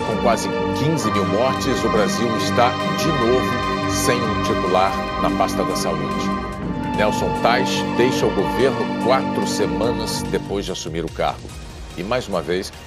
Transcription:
0.00 1.00 G1 medium
0.00 1.01 G1 medium
0.00 1.00 G2 medium
0.00 1.00 A#4 medium
0.00 1.01 D5 medium
0.00 1.46 F#5 soft
0.00 1.00 A5 medium
0.00 0.55 D6 soft
0.14 0.41 G3 medium
0.59 0.86 G2 medium
1.04 6.58 G1 medium
1.04 6.38 G1 soft
1.04 6.38 G2 medium
1.04 1.32 G2 medium
1.04 6.38 G4 medium
1.04 6.43 D#5 medium
1.04 6.38 C6 soft
1.04 3.75 D6 soft
1.04 6.12 D#6 soft
1.04 5.18 G6 soft
1.04 3.43 A#6 soft
1.50 1.77 G2 soft
1.95 2.22 G3 medium
2.40 2.68 G2 medium
2.86 3.14 G3 soft
3.33 3.61 G2 soft
3.43 4.23 A6 soft
3.80 4.09 G2 medium
4.27 4.56 G2 soft
4.75 5.03 G3 soft
4.75 6.59 G5 soft
5.22 5.50 G2 medium
5.69 5.97 G3 soft
6.16 6.44 G2 soft
6.61 10.10 G1 medium
6.61 10.10 G1 soft
6.61 10.10 G2 soft
6.61 10.10 A#4 soft
6.61 10.11 D5 soft
6.61 10.10 A5 soft
6.61 8.85 A5 soft
6.61 impact soft
7.52 8.84 C6 soft
8.42 8.85 C#6 soft

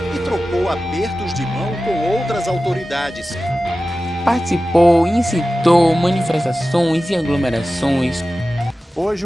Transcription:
0.00 1.35 F2 loud
0.00 0.81 A#4 medium
0.75 1.68 G5 medium
1.35 1.69 C2 loud
1.70 2.33 C2 loud
1.70 2.72 F5 loud
2.34 2.50 D#2 loud
2.50 2.66 C2 medium
2.67 3.19 C2 medium
2.72 3.36 D#5 medium
3.31 3.48 F#2 medium
3.36 3.69 F5 medium
3.49 3.65 C2 medium
3.65 5.26 F2 loud
3.70 4.81 G5 loud
4.81 5.30 F5 loud
5.27 5.61 C2 loud
5.27 6.65 F5 loud
5.62 6.24 C2 loud
6.26 6.42 D#2 loud
6.44 6.60 C2 medium
6.61 7.12 C2 medium
6.61 7.57 D#5 medium
7.25 7.40 F#2 loud
7.41 7.58 C2 medium
7.58 8.38 F2 loud
7.58 8.59 D#5 medium
8.39 8.70 A#2 loud
8.58 8.70 G5 medium

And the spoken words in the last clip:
e trocou apertos de mão com outras autoridades. Participou, incitou manifestações e aglomerações. Hoje,